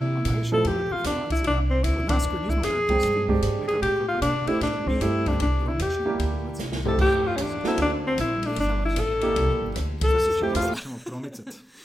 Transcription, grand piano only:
0, 0, Header, 1, 2, 480
1, 0, Start_track
1, 0, Key_signature, -1, "major"
1, 0, Tempo, 395778
1, 787, Time_signature, 4, 2, 24, 8
1, 13023, End_track
2, 0, Start_track
2, 0, Title_t, "Grand piano"
2, 0, Program_c, 0, 0
2, 630, Note_on_c, 0, 53, 61
2, 635, Note_on_c, 0, 57, 52
2, 636, Note_on_c, 0, 60, 51
2, 639, Note_on_c, 0, 64, 59
2, 641, Note_on_c, 0, 69, 63
2, 777, Note_off_c, 0, 53, 0
2, 780, Note_off_c, 0, 57, 0
2, 780, Note_off_c, 0, 60, 0
2, 782, Note_off_c, 0, 64, 0
2, 782, Note_off_c, 0, 69, 0
2, 3509, Note_on_c, 0, 56, 53
2, 3510, Note_on_c, 0, 62, 44
2, 3511, Note_on_c, 0, 60, 47
2, 3515, Note_on_c, 0, 79, 58
2, 3955, Note_off_c, 0, 56, 0
2, 3955, Note_off_c, 0, 62, 0
2, 3956, Note_off_c, 0, 60, 0
2, 3958, Note_off_c, 0, 79, 0
2, 3988, Note_on_c, 0, 62, 60
2, 3990, Note_on_c, 0, 56, 72
2, 3990, Note_on_c, 0, 60, 60
2, 3995, Note_on_c, 0, 67, 74
2, 4602, Note_off_c, 0, 62, 0
2, 4603, Note_off_c, 0, 56, 0
2, 4603, Note_off_c, 0, 60, 0
2, 4606, Note_off_c, 0, 67, 0
2, 5426, Note_on_c, 0, 57, 52
2, 5428, Note_on_c, 0, 60, 51
2, 5430, Note_on_c, 0, 67, 62
2, 5431, Note_on_c, 0, 64, 54
2, 5578, Note_off_c, 0, 57, 0
2, 5579, Note_off_c, 0, 60, 0
2, 5580, Note_off_c, 0, 67, 0
2, 5581, Note_off_c, 0, 64, 0
2, 6079, Note_on_c, 0, 57, 58
2, 6081, Note_on_c, 0, 60, 50
2, 6083, Note_on_c, 0, 64, 55
2, 6085, Note_on_c, 0, 67, 64
2, 6557, Note_off_c, 0, 57, 0
2, 6558, Note_off_c, 0, 60, 0
2, 6559, Note_off_c, 0, 64, 0
2, 6560, Note_off_c, 0, 67, 0
2, 7346, Note_on_c, 0, 58, 57
2, 7346, Note_on_c, 0, 62, 50
2, 7347, Note_on_c, 0, 64, 55
2, 7350, Note_on_c, 0, 67, 65
2, 7962, Note_off_c, 0, 58, 0
2, 7962, Note_off_c, 0, 62, 0
2, 7963, Note_off_c, 0, 64, 0
2, 7964, Note_off_c, 0, 67, 0
2, 8315, Note_on_c, 0, 57, 59
2, 8316, Note_on_c, 0, 60, 51
2, 8317, Note_on_c, 0, 64, 52
2, 8319, Note_on_c, 0, 67, 65
2, 8926, Note_off_c, 0, 57, 0
2, 8927, Note_off_c, 0, 60, 0
2, 8927, Note_off_c, 0, 64, 0
2, 8928, Note_off_c, 0, 67, 0
2, 9270, Note_on_c, 0, 58, 59
2, 9272, Note_on_c, 0, 66, 57
2, 9273, Note_on_c, 0, 60, 58
2, 9277, Note_on_c, 0, 69, 66
2, 9883, Note_off_c, 0, 58, 0
2, 9884, Note_off_c, 0, 66, 0
2, 9885, Note_off_c, 0, 60, 0
2, 9887, Note_off_c, 0, 69, 0
2, 11189, Note_on_c, 0, 58, 55
2, 11191, Note_on_c, 0, 62, 58
2, 11192, Note_on_c, 0, 64, 50
2, 11193, Note_on_c, 0, 67, 66
2, 11802, Note_off_c, 0, 58, 0
2, 11802, Note_off_c, 0, 62, 0
2, 11803, Note_off_c, 0, 64, 0
2, 11804, Note_off_c, 0, 67, 0
2, 12635, Note_on_c, 0, 57, 57
2, 12635, Note_on_c, 0, 60, 54
2, 12638, Note_on_c, 0, 64, 54
2, 12638, Note_on_c, 0, 67, 63
2, 13023, Note_off_c, 0, 57, 0
2, 13023, Note_off_c, 0, 60, 0
2, 13023, Note_off_c, 0, 64, 0
2, 13023, Note_off_c, 0, 67, 0
2, 13023, End_track
0, 0, End_of_file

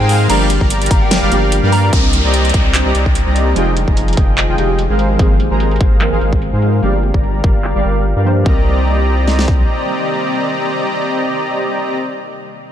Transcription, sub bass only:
0, 0, Header, 1, 2, 480
1, 0, Start_track
1, 0, Key_signature, -3, "minor"
1, 0, Tempo, 408163
1, 348, Time_signature, 4, 2, 24, 8
1, 14956, End_track
2, 0, Start_track
2, 0, Title_t, "Sub bass"
2, 0, Program_c, 0, 38
2, 0, Note_on_c, 0, 44, 100
2, 326, Note_off_c, 0, 44, 0
2, 348, Note_on_c, 0, 31, 96
2, 693, Note_off_c, 0, 31, 0
2, 719, Note_on_c, 0, 31, 103
2, 1046, Note_off_c, 0, 31, 0
2, 1068, Note_on_c, 0, 31, 97
2, 1413, Note_off_c, 0, 31, 0
2, 1440, Note_on_c, 0, 31, 101
2, 1526, Note_off_c, 0, 31, 0
2, 1548, Note_on_c, 0, 31, 93
2, 1893, Note_off_c, 0, 31, 0
2, 1920, Note_on_c, 0, 43, 106
2, 2246, Note_off_c, 0, 43, 0
2, 2268, Note_on_c, 0, 36, 90
2, 2613, Note_off_c, 0, 36, 0
2, 2639, Note_on_c, 0, 36, 93
2, 2966, Note_off_c, 0, 36, 0
2, 2988, Note_on_c, 0, 36, 92
2, 3333, Note_off_c, 0, 36, 0
2, 3359, Note_on_c, 0, 36, 91
2, 3446, Note_off_c, 0, 36, 0
2, 3468, Note_on_c, 0, 36, 92
2, 3813, Note_off_c, 0, 36, 0
2, 3839, Note_on_c, 0, 36, 99
2, 4166, Note_off_c, 0, 36, 0
2, 4188, Note_on_c, 0, 29, 95
2, 4533, Note_off_c, 0, 29, 0
2, 4559, Note_on_c, 0, 29, 91
2, 4886, Note_off_c, 0, 29, 0
2, 4908, Note_on_c, 0, 29, 97
2, 5253, Note_off_c, 0, 29, 0
2, 5280, Note_on_c, 0, 29, 93
2, 5366, Note_off_c, 0, 29, 0
2, 5388, Note_on_c, 0, 29, 92
2, 5733, Note_off_c, 0, 29, 0
2, 5760, Note_on_c, 0, 32, 97
2, 6086, Note_off_c, 0, 32, 0
2, 6108, Note_on_c, 0, 32, 93
2, 6453, Note_off_c, 0, 32, 0
2, 6480, Note_on_c, 0, 32, 94
2, 6806, Note_off_c, 0, 32, 0
2, 6828, Note_on_c, 0, 32, 95
2, 7173, Note_off_c, 0, 32, 0
2, 7200, Note_on_c, 0, 32, 86
2, 7286, Note_off_c, 0, 32, 0
2, 7308, Note_on_c, 0, 32, 94
2, 7653, Note_off_c, 0, 32, 0
2, 7679, Note_on_c, 0, 44, 95
2, 8006, Note_off_c, 0, 44, 0
2, 8028, Note_on_c, 0, 31, 93
2, 8373, Note_off_c, 0, 31, 0
2, 8400, Note_on_c, 0, 31, 92
2, 8726, Note_off_c, 0, 31, 0
2, 8749, Note_on_c, 0, 31, 88
2, 9093, Note_off_c, 0, 31, 0
2, 9120, Note_on_c, 0, 31, 90
2, 9206, Note_off_c, 0, 31, 0
2, 9229, Note_on_c, 0, 31, 89
2, 9574, Note_off_c, 0, 31, 0
2, 9600, Note_on_c, 0, 43, 94
2, 9927, Note_off_c, 0, 43, 0
2, 9948, Note_on_c, 0, 36, 87
2, 11341, Note_off_c, 0, 36, 0
2, 14956, End_track
0, 0, End_of_file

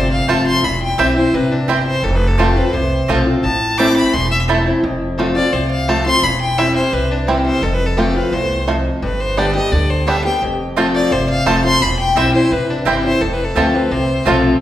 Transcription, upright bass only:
0, 0, Header, 1, 2, 480
1, 0, Start_track
1, 0, Tempo, 349447
1, 872, Time_signature, 4, 2, 24, 8
1, 20075, End_track
2, 0, Start_track
2, 0, Title_t, "Upright bass"
2, 0, Program_c, 0, 32
2, 0, Note_on_c, 0, 31, 90
2, 313, Note_off_c, 0, 31, 0
2, 385, Note_on_c, 0, 29, 82
2, 797, Note_off_c, 0, 29, 0
2, 872, Note_on_c, 0, 28, 95
2, 1256, Note_off_c, 0, 28, 0
2, 1351, Note_on_c, 0, 35, 84
2, 1762, Note_off_c, 0, 35, 0
2, 1833, Note_on_c, 0, 33, 84
2, 2243, Note_off_c, 0, 33, 0
2, 2311, Note_on_c, 0, 31, 73
2, 2723, Note_off_c, 0, 31, 0
2, 2788, Note_on_c, 0, 29, 98
2, 3559, Note_off_c, 0, 29, 0
2, 3749, Note_on_c, 0, 36, 88
2, 4163, Note_off_c, 0, 36, 0
2, 4237, Note_on_c, 0, 35, 77
2, 4647, Note_off_c, 0, 35, 0
2, 4720, Note_on_c, 0, 33, 96
2, 5486, Note_off_c, 0, 33, 0
2, 5684, Note_on_c, 0, 28, 94
2, 6448, Note_off_c, 0, 28, 0
2, 6640, Note_on_c, 0, 29, 95
2, 7406, Note_off_c, 0, 29, 0
2, 7595, Note_on_c, 0, 36, 91
2, 8362, Note_off_c, 0, 36, 0
2, 8551, Note_on_c, 0, 28, 93
2, 9319, Note_off_c, 0, 28, 0
2, 9514, Note_on_c, 0, 36, 92
2, 10280, Note_off_c, 0, 36, 0
2, 10467, Note_on_c, 0, 29, 105
2, 11235, Note_off_c, 0, 29, 0
2, 11425, Note_on_c, 0, 36, 85
2, 12193, Note_off_c, 0, 36, 0
2, 12393, Note_on_c, 0, 31, 94
2, 13157, Note_off_c, 0, 31, 0
2, 13350, Note_on_c, 0, 38, 94
2, 14115, Note_off_c, 0, 38, 0
2, 14314, Note_on_c, 0, 29, 96
2, 15077, Note_off_c, 0, 29, 0
2, 15268, Note_on_c, 0, 31, 90
2, 15677, Note_off_c, 0, 31, 0
2, 15740, Note_on_c, 0, 29, 75
2, 16152, Note_off_c, 0, 29, 0
2, 16224, Note_on_c, 0, 28, 98
2, 16608, Note_off_c, 0, 28, 0
2, 16697, Note_on_c, 0, 35, 91
2, 17110, Note_off_c, 0, 35, 0
2, 17181, Note_on_c, 0, 33, 92
2, 17592, Note_off_c, 0, 33, 0
2, 17659, Note_on_c, 0, 31, 77
2, 18071, Note_off_c, 0, 31, 0
2, 18144, Note_on_c, 0, 29, 100
2, 18528, Note_off_c, 0, 29, 0
2, 18621, Note_on_c, 0, 38, 93
2, 19033, Note_off_c, 0, 38, 0
2, 19103, Note_on_c, 0, 36, 84
2, 19514, Note_off_c, 0, 36, 0
2, 19587, Note_on_c, 0, 35, 86
2, 19996, Note_off_c, 0, 35, 0
2, 20075, End_track
0, 0, End_of_file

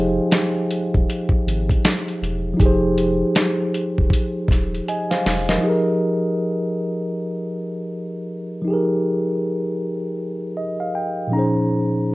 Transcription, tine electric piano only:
0, 0, Header, 1, 2, 480
1, 0, Start_track
1, 0, Key_signature, -4, "minor"
1, 0, Tempo, 759494
1, 1640, Time_signature, 4, 2, 24, 8
1, 7672, End_track
2, 0, Start_track
2, 0, Title_t, "Tine electric piano"
2, 0, Program_c, 0, 4
2, 0, Control_c, 0, 64, 127
2, 0, Note_on_c, 0, 53, 78
2, 0, Note_on_c, 0, 63, 76
2, 0, Note_on_c, 0, 67, 66
2, 0, Note_on_c, 0, 68, 70
2, 0, Note_on_c, 0, 72, 82
2, 0, Note_on_c, 0, 75, 73
2, 0, Note_on_c, 0, 77, 75
2, 0, Note_on_c, 0, 79, 67
2, 0, Note_on_c, 0, 80, 76
2, 1596, Note_off_c, 0, 53, 0
2, 1604, Note_on_c, 0, 53, 81
2, 1607, Note_off_c, 0, 63, 0
2, 1616, Note_off_c, 0, 67, 0
2, 1625, Note_off_c, 0, 68, 0
2, 1625, Note_on_c, 0, 63, 69
2, 1635, Note_off_c, 0, 72, 0
2, 1642, Note_on_c, 0, 67, 75
2, 1660, Note_on_c, 0, 68, 77
2, 1680, Note_on_c, 0, 72, 85
2, 3075, Note_off_c, 0, 72, 0
2, 3088, Note_off_c, 0, 80, 0
2, 3088, Note_on_c, 0, 80, 63
2, 3091, Note_off_c, 0, 75, 0
2, 3091, Note_on_c, 0, 75, 52
2, 3221, Note_off_c, 0, 80, 0
2, 3223, Note_off_c, 0, 75, 0
2, 3228, Note_off_c, 0, 77, 0
2, 3228, Note_on_c, 0, 77, 76
2, 3232, Note_on_c, 0, 72, 60
2, 3454, Note_off_c, 0, 77, 0
2, 3457, Note_off_c, 0, 72, 0
2, 3469, Note_on_c, 0, 75, 69
2, 3474, Note_on_c, 0, 70, 51
2, 3517, Note_off_c, 0, 53, 0
2, 3524, Note_on_c, 0, 53, 72
2, 3527, Note_off_c, 0, 63, 0
2, 3536, Note_off_c, 0, 67, 0
2, 3544, Note_on_c, 0, 63, 58
2, 3545, Note_off_c, 0, 68, 0
2, 3561, Note_on_c, 0, 67, 62
2, 3569, Control_c, 0, 64, 0
2, 3570, Note_off_c, 0, 79, 0
2, 3581, Note_on_c, 0, 68, 68
2, 3591, Note_off_c, 0, 70, 0
2, 3599, Note_on_c, 0, 70, 78
2, 3695, Note_off_c, 0, 75, 0
2, 3696, Control_c, 0, 64, 127
2, 5437, Note_off_c, 0, 53, 0
2, 5446, Note_on_c, 0, 53, 73
2, 5447, Note_off_c, 0, 63, 0
2, 5455, Note_off_c, 0, 67, 0
2, 5464, Note_on_c, 0, 63, 61
2, 5465, Note_off_c, 0, 68, 0
2, 5474, Note_off_c, 0, 70, 0
2, 5483, Note_on_c, 0, 67, 67
2, 5500, Note_on_c, 0, 68, 63
2, 5519, Note_on_c, 0, 70, 72
2, 6680, Note_on_c, 0, 75, 65
2, 6814, Note_off_c, 0, 75, 0
2, 6827, Note_on_c, 0, 77, 63
2, 6914, Note_off_c, 0, 77, 0
2, 6921, Note_on_c, 0, 79, 65
2, 7118, Note_off_c, 0, 53, 0
2, 7125, Note_on_c, 0, 46, 57
2, 7127, Note_off_c, 0, 63, 0
2, 7136, Note_off_c, 0, 67, 0
2, 7141, Note_on_c, 0, 53, 58
2, 7144, Note_off_c, 0, 79, 0
2, 7145, Note_off_c, 0, 68, 0
2, 7154, Note_off_c, 0, 70, 0
2, 7155, Note_on_c, 0, 61, 63
2, 7163, Note_on_c, 0, 82, 62
2, 7167, Control_c, 0, 64, 0
2, 7170, Note_on_c, 0, 63, 59
2, 7185, Note_on_c, 0, 68, 59
2, 7198, Note_on_c, 0, 72, 65
2, 7275, Control_c, 0, 64, 127
2, 7385, Note_off_c, 0, 82, 0
2, 7672, Note_off_c, 0, 46, 0
2, 7672, Note_off_c, 0, 53, 0
2, 7672, Note_off_c, 0, 61, 0
2, 7672, Note_off_c, 0, 63, 0
2, 7672, Note_off_c, 0, 68, 0
2, 7672, Note_off_c, 0, 72, 0
2, 7672, End_track
0, 0, End_of_file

